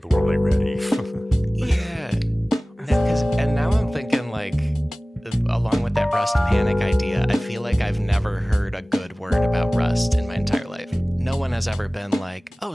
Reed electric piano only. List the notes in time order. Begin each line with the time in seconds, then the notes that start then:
0.10 G3 F#4 A4 B4
2.90 A#3 G#4 C5 D5 G5
5.96 D5 A#5
6.13 F5 D6
6.35 G#5 F6
6.51 G3 F#4 A4 B4
9.30 A#3 G#4 C5 D5 G5